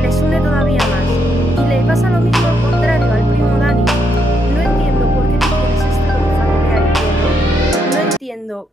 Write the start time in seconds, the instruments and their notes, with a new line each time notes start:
Already playing: analog synth bass F1, ambient pad D#3 G#3 A#3 F4, tine electric piano F3 G#3 C4 D#4 G#4, synth pluck D#5
0.02 tine electric piano F3 G#3 C4 D#4 G#4
0.30 tine electric piano F3 G#3 C4 D#4 G#4
0.61 synth pluck D5
0.80 synth pluck C5, clap
1.09 synth pluck A#4
1.56 analog synth bass A#1, ambient pad D3 G#3, tine electric piano F3 G#3 A#3 D4 G#4, synth pluck F5
1.84 tine electric piano F3 G#3 A#3 D4
1.88 tine electric piano G#4
2.34 clap
2.44 synth pluck D5
2.73 synth pluck F5
3.02 synth pluck F5
3.10 tine electric piano F3 G#3 A#3 D4 G#4
3.38 tine electric piano F3 G#3 A#3 D4
3.42 tine electric piano G#4
3.69 synth pluck F5
3.88 synth pluck D5, clap
4.17 synth pluck F5
4.64 analog synth bass D#1, ambient pad D#3 G3 F4 D5, tine electric piano F3 A#3 D4 D#4 G4, synth pluck G5, riser
4.92 tine electric piano F3 A#3 D4 D#4
4.96 tine electric piano G4
5.42 clap
5.52 synth pluck D#5
5.80 synth pluck G5
6.09 synth pluck G5
6.18 tine electric piano F3 A#3 D4 D#4 G4
6.46 tine electric piano F3 A#3 D4 D#4
6.50 tine electric piano G4
6.77 synth pluck F5
6.96 synth pluck D5, clap
7.24 tine electric piano F3 A#3 D4 D#4 G4, synth pluck C5
7.72 ambient pad D#3 G#3 C4 F4, tine electric piano F3 G#3 C4 D#4 G#4, supersaw synth F4 C5 D#5 G5 G#5, synth pluck F5, closed hi-hat
7.92 closed hi-hat
8.00 tine electric piano F3 G#3 C4 D#4, supersaw synth F4 C5 D#5 G5 G#5
8.04 tine electric piano G#4
8.11 closed hi-hat